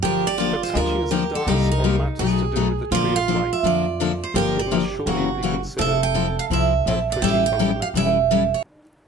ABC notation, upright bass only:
X:1
M:4/4
L:1/8
Q:"Swing" 1/4=167
K:Gdor
V:1 name="Upright bass" clef=bass
G,,,4 D,,4 | C,,4 =B,,,4 | B,,,4 F,,4 | G,,,4 ^F,,,4 |
F,,,4 C,,2 B,,,2 | A,,,4 E,,,4 |]